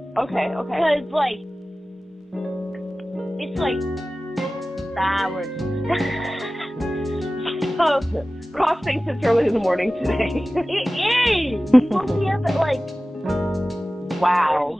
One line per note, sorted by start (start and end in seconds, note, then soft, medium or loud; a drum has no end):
0.00 0.32 C#3 medium
0.00 0.33 C4 medium
0.00 0.33 F4 medium
0.00 0.32 D5 medium
0.00 0.28 D#5 medium
0.00 0.32 F5 medium
0.30 1.82 F#3 medium
0.30 1.83 D#4 medium
0.30 1.84 G#4 medium
0.35 1.85 A#4 loud
2.32 3.09 F#3 medium
2.32 3.10 D#4 medium
2.32 3.11 G#4 medium
2.38 2.44 C5 medium
2.45 3.15 C#5 medium
3.13 3.52 F#3 medium
3.13 3.53 D#4 medium
3.13 3.54 G#4 medium
3.19 3.55 A#4 medium
3.55 3.93 D#2 medium
3.55 4.87 D#3 medium
3.55 4.88 A#3 medium
3.55 4.89 C#4 medium
3.55 3.94 F#4 medium
3.55 shaker medium
3.61 4.90 F#4 loud
3.81 shaker soft
3.97 4.38 F#4 medium
3.97 closed hi-hat medium
3.97 shaker soft
4.36 4.95 C#5 loud
4.36 snare loud
4.36 shaker medium
4.62 shaker medium
4.77 5.15 D#2 medium
4.77 closed hi-hat medium
4.77 shaker soft
4.95 5.19 C5 loud
4.99 5.53 D#3 medium
4.99 5.54 A#3 medium
4.99 5.55 C#4 medium
5.05 5.56 D#4 medium
5.18 5.84 C5 loud
5.18 shaker medium
5.43 shaker soft
5.56 6.20 G#1 medium
5.56 6.70 D#3 medium
5.56 6.72 A#3 medium
5.56 closed hi-hat medium
5.56 shaker soft
5.60 6.73 C#4 medium
5.60 6.73 F#4 medium
5.84 6.41 A#4 medium
5.98 snare loud
5.98 shaker medium
6.24 shaker soft
6.39 6.80 G#4 medium
6.39 closed hi-hat medium
6.39 shaker soft
6.76 8.29 D#3 medium
6.76 8.30 A#3 medium
6.76 8.31 C#4 medium
6.80 7.18 D#2 loud
6.80 8.32 F#4 medium
6.80 7.18 G#4 medium
6.80 shaker medium
7.05 shaker soft
7.21 7.98 F#4 medium
7.21 closed hi-hat medium
7.21 shaker soft
7.61 snare loud
7.61 shaker medium
7.86 shaker soft
8.01 8.39 D#2 medium
8.01 closed hi-hat medium
8.01 shaker soft
8.42 shaker medium
8.67 shaker soft
8.82 9.44 G#1 medium
8.82 9.21 G#5 medium
8.82 closed hi-hat medium
8.82 shaker soft
9.09 9.23 C4 soft
9.09 9.23 G#4 medium
9.23 9.48 C#4 medium
9.23 9.47 A#4 medium
9.23 9.62 F#5 medium
9.23 snare loud
9.23 shaker medium
9.48 9.63 D#4 medium
9.48 9.63 C5 medium
9.48 shaker soft
9.64 9.87 F4 medium
9.64 9.87 C#5 medium
9.64 9.88 D#5 medium
9.64 closed hi-hat medium
9.64 shaker soft
9.89 10.27 F#4 soft
9.89 10.27 D#5 medium
10.02 10.42 C#2 medium
10.02 11.35 C#3 loud
10.02 11.36 C4 medium
10.02 shaker medium
10.06 11.37 D#4 loud
10.06 11.38 F4 loud
10.30 shaker medium
10.46 closed hi-hat medium
10.46 shaker soft
10.85 snare loud
10.85 shaker medium
11.10 shaker soft
11.26 11.63 C#2 medium
11.26 closed hi-hat medium
11.26 shaker soft
11.48 12.01 C#3 medium
11.48 12.02 C4 medium
11.48 12.03 D#4 medium
11.53 12.04 G#4 medium
11.67 shaker medium
11.92 shaker soft
12.02 13.18 C#3 medium
12.02 12.46 C4 medium
12.02 12.47 D#4 medium
12.07 12.68 G#1 medium
12.07 12.48 G#4 loud
12.07 closed hi-hat medium
12.07 shaker soft
12.47 12.71 D#5 medium
12.47 snare loud
12.47 shaker medium
12.73 13.11 D#4 medium
12.73 13.11 C5 medium
12.73 shaker soft
12.88 closed hi-hat medium
12.88 shaker soft
13.15 13.52 C4 medium
13.15 13.26 G#4 medium
13.24 14.48 F#3 loud
13.24 14.48 D#4 loud
13.24 14.48 G#4 loud
13.29 13.66 F#1 loud
13.29 14.48 A#4 loud
13.29 shaker medium
13.54 shaker soft
13.70 closed hi-hat medium
13.70 shaker soft
14.10 snare loud
14.10 shaker medium
14.35 shaker soft